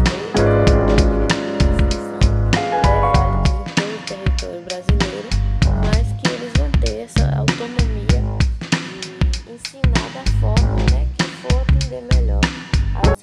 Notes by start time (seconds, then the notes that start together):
Already playing: G#2 G#3 F#4 B4 D#5
0.06 cross-stick, snare, closed hi-hat
0.34 G#1 G#2 G#3 C#4 F4 B4, closed hi-hat
0.39 C#5
0.46 D5
0.67 G#1, kick, closed hi-hat
0.88 snare
0.98 kick, closed hi-hat
1.30 cross-stick, snare, closed hi-hat
1.60 F1, kick, closed hi-hat
1.79 kick
1.91 closed hi-hat
2.21 G#1, kick, closed hi-hat
2.53 G#4 F5, cross-stick, snare, closed hi-hat
2.72 B4 G#5
2.84 G1 D5 B5, kick, closed hi-hat
3.03 F5 C#6
3.14 F#1, kick, closed hi-hat
3.45 kick, closed hi-hat
3.66 snare
3.77 cross-stick, snare, closed hi-hat
4.07 closed hi-hat
4.26 kick
4.39 closed hi-hat
4.70 closed hi-hat
4.89 A1, kick
5.00 cross-stick, snare, closed hi-hat
5.31 G1, closed hi-hat
5.62 F#1, kick, closed hi-hat
5.83 snare
5.93 G#1, kick, closed hi-hat
6.25 cross-stick, snare, closed hi-hat
6.55 kick, closed hi-hat
6.74 A1, kick
6.86 closed hi-hat
7.16 C#2, kick, closed hi-hat
7.48 cross-stick, snare, closed hi-hat
7.79 A1, kick, closed hi-hat
8.09 G#1, kick, closed hi-hat
8.40 kick, closed hi-hat
8.61 snare
8.72 cross-stick, snare, closed hi-hat
9.02 closed hi-hat
9.21 kick
9.33 closed hi-hat
9.65 closed hi-hat
9.84 B1, kick
9.95 cross-stick, snare, closed hi-hat
10.26 G#1, closed hi-hat
10.57 G#1, kick, closed hi-hat
10.78 snare
10.88 B1, kick, closed hi-hat
11.19 cross-stick, snare, closed hi-hat
11.50 kick, closed hi-hat
11.69 C#2, kick
11.81 closed hi-hat
12.11 B1, kick, closed hi-hat
12.43 cross-stick, snare, closed hi-hat
12.74 G1, kick, closed hi-hat
13.03 F#1 F#3 F#4 G#4 A4, kick, closed hi-hat
13.08 C#5